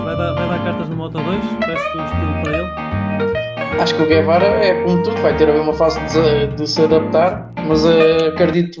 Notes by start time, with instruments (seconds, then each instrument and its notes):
Already playing: upright bass G1, harmonica D5
0.11 upright bass F1
0.37 clean electric guitar A#2 G#3 D4 F4
0.51 upright bass G#1, clean electric guitar A#2 G#3 D4 F4
0.79 muted upright bass stroke
0.91 upright bass A#1
1.18 clean electric guitar A#2 G#3 D4 F4
1.31 upright bass D2, clean electric guitar A#2 G#3 D4 F4
1.62 electric slide guitar E5
1.72 upright bass D#2, electric slide guitar D#5
1.99 clean electric guitar D#3 A#3 C#4 G4
2.10 upright bass F2, clean electric guitar D#3 A#3 C#4 G4
2.46 electric slide guitar D5
2.51 upright bass D#2, electric slide guitar D#5
2.77 clean electric guitar D#3 A#3 C#4 G4
2.91 upright bass G2, clean electric guitar D#3 A#3 C#4 G4
3.20 electric slide guitar A#4
3.32 upright bass A#2, electric slide guitar D#5
3.57 clean electric guitar D#3 A#3 C#4 G4
3.61 electric slide guitar C#5
3.70 upright bass G#2, clean electric guitar D#3 A#3 C#4 G4, electric slide guitar A#4
3.99 electric slide guitar A#4
4.11 upright bass G2, electric slide guitar G4
4.36 clean electric guitar D#3 A#3 C#4 G4
4.40 electric slide guitar A#4
4.50 upright bass F2, clean electric guitar D#3 A#3 C#4 G4
4.90 upright bass G2, harmonica A#4
5.07 harmonica F4
5.16 clean electric guitar D#3 A#3 C#4 G4
5.20 harmonica D#4
5.29 upright bass D#2, clean electric guitar D#3 A#3 C#4 G4, harmonica A#4
5.46 harmonica F4
5.60 harmonica D#4
5.71 upright bass C#2, harmonica A#4
5.87 harmonica F4
5.96 clean electric guitar D#3 A#3 C#4 G4, harmonica D#4
6.10 upright bass C2, clean electric guitar D#3 A#3 C#4 G4, harmonica D#4
6.51 upright bass A#1
6.76 clean electric guitar A#2 F3 G#3 D4
6.89 upright bass G#1, clean electric guitar A#2 F3 G#3 D4
7.32 upright bass A#1
7.57 clean electric guitar A#2 F3 G#3 D4, muted upright bass stroke
7.70 upright bass D2, clean electric guitar A#2 F3 G#3 D4
7.99 electric slide guitar D#5, muted upright bass stroke
8.11 upright bass F2
8.36 clean electric guitar F2 D#3 A3 C4
8.49 clean electric guitar F2 D#3 A3 C4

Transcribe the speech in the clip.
vai dar, vai dar cartas no Moto 2? Parece-te o estilo para ele? Acho que o Guevara é como tudo, vai ter a uma fase de, de se adaptar, mas uh, acredito